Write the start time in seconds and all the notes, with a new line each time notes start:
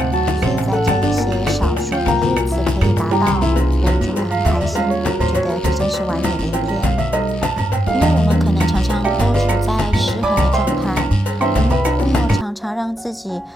Already playing: D2 A5
0.00 F#5
0.12 F#3 F#4 F#5 A5, high bongo, maracas
0.27 high bongo, high conga, high timbale, low timbale, short guiro, maracas
0.42 A1 C3 C4 C5, high bongo, high conga, low conga, high timbale, short guiro, claves, maracas
0.57 high bongo, high conga, long guiro, maracas
0.72 A3 A4 F#5 A5, maracas
0.87 G1 A5, high bongo, low bongo, high conga, high timbale, low timbale, short guiro, claves, maracas
1.02 D3 D4 D5, high bongo, high conga, high timbale, short guiro, maracas
1.16 A#2 A#3 A#4, high bongo, long guiro, maracas
1.32 high conga, high timbale, maracas
1.46 D3 D4 D5, high bongo, high conga, high timbale, low timbale, short guiro, claves, maracas
1.61 D2 A#2 A#3 A#4, high conga, short guiro, maracas
1.77 high bongo, high conga, high timbale, long guiro, maracas
1.91 F3 F4 F5 G5, high conga, high timbale, claves, maracas
2.06 C2 A#5, high bongo, low bongo, high conga, low timbale, short guiro, maracas
2.21 A#2 A#3 A#4, high conga, short guiro, maracas
2.36 high bongo, high conga, high timbale, long guiro, claves, maracas
2.51 E3 E4 E5, high bongo, maracas
2.66 high bongo, high conga, high timbale, low timbale, short guiro, maracas
2.81 G2 A#2 A#3 A#4, high bongo, high conga, low conga, high timbale, short guiro, claves, maracas
2.96 high bongo, high conga, low conga, long guiro, maracas
3.11 G3 G4 G5 A#5, high conga, high timbale, maracas
3.26 C2 C6, high bongo, low bongo, high conga, short guiro, claves, maracas
3.41 E3 E4 E5, high bongo, high conga, low timbale, short guiro, maracas
3.56 B3 D4 E4, cowbell, low agogo, long guiro, maracas
3.72 maracas
3.86 cowbell, high conga, low timbale, low agogo, short guiro, maracas
4.00 G2 B3 D4 E4, high conga, low agogo, short guiro, maracas
4.16 cowbell, high conga, low agogo, long guiro, maracas
4.30 F5, high conga, low agogo, maracas
4.45 D#2 E5, cowbell, high conga, low timbale, short guiro, maracas
4.56 D5
4.61 high conga, low agogo, short guiro, maracas
4.65 E5
4.74 G3 C#4 F4 F5, cowbell, high conga, low agogo, long guiro, maracas
4.90 C#5, high conga, maracas
5.05 A#4, cowbell, high conga, low timbale, low agogo, short guiro, maracas
5.19 D#2 C5, high conga, low conga, low agogo, short guiro, maracas
5.35 C#5, cowbell, high conga, low conga, low agogo, long guiro, maracas
5.50 A#4, high conga, maracas
5.64 D2 C5, cowbell, high conga, low timbale, low agogo, short guiro, maracas
5.79 D5, high conga, short guiro, maracas
5.93 cowbell, high conga, low agogo, long guiro, maracas
6.09 F3 C4 E4, high conga, maracas
6.23 cowbell, high conga, low timbale, low agogo, short guiro, maracas
6.39 A1, high conga, low agogo, short guiro, maracas
6.53 F3 C4 E4 G5, cowbell, high conga, low agogo, long guiro, maracas
6.68 high conga, low agogo, maracas
6.83 B1 F5, cowbell, high conga, low timbale, short guiro, maracas
6.98 E5, high conga, low agogo, short guiro, maracas
7.12 G3 A3 D#4 D#5, cowbell, high conga, low agogo, long guiro, maracas
7.28 high conga, maracas
7.42 A5, cowbell, high conga, low timbale, low agogo, short guiro, maracas
7.56 G2, high conga, low conga, low agogo, short guiro, maracas
7.72 G5, cowbell, high conga, low conga, low agogo, long guiro, maracas
7.86 F2 G3 A3 D#4 F5, high bongo, high conga, maracas
8.01 E2 D#5, cowbell, high bongo, high conga, low timbale, low agogo, short guiro, maracas
8.16 low bongo, short guiro, maracas
8.30 G3 B3 D4, cowbell, low agogo, long guiro, maracas
8.46 high conga, maracas
8.60 cowbell, high conga, low timbale, low agogo, short guiro, claves, maracas
8.75 B1, high conga, low agogo, short guiro, maracas
8.90 cowbell, low agogo, long guiro, maracas
9.04 G4 D5 E5 G5, high conga, low agogo, claves, maracas
9.19 G1, cowbell, high conga, low timbale, short guiro, maracas
9.33 F4 B4 D5 F5, high conga, low agogo, short guiro, maracas
9.48 G#3 B3 F4, cowbell, low agogo, long guiro, claves, maracas
9.64 high conga, maracas
9.78 cowbell, high conga, low timbale, low agogo, short guiro, maracas
9.92 G2 G#3 B3 F4, high conga, low conga, low agogo, short guiro, claves, maracas
10.08 cowbell, high conga, low conga, low agogo, long guiro, maracas
10.22 D2 D5 G#5 B5 D6, high conga, maracas
10.37 C2, cowbell, high conga, low timbale, low agogo, short guiro, claves, maracas
10.52 C5 E5 G5 C6, short guiro, maracas
10.66 E3 B3 D4, cowbell, low agogo, long guiro, maracas
10.82 high conga, maracas
10.96 cowbell, high conga, low timbale, low agogo, short guiro, claves, maracas
11.10 G2, high conga, low agogo, short guiro, maracas
11.26 cowbell, high conga, low agogo, long guiro, maracas
11.40 E3 B3 D4 C5 E5 G5 C6, high conga, low agogo, claves, maracas
11.55 C2, cowbell, high conga, low timbale, short guiro, maracas
11.70 B4 E5 G5 B5, high conga, low agogo, short guiro, maracas
11.85 cowbell, high bongo, high conga, low agogo, long guiro, claves, maracas
12.00 E3 B3 D4, high bongo, maracas
12.15 cowbell, high bongo, high conga, low timbale, low agogo, short guiro, maracas
12.29 G2, low bongo, high conga, low conga, low agogo, short guiro, claves, maracas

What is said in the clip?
所以在这一些少数的日子可以达到，我们就会很开心，觉得这真是完美的一天。因为我们可能常常都处在失衡的状态，我们并没有常常让自己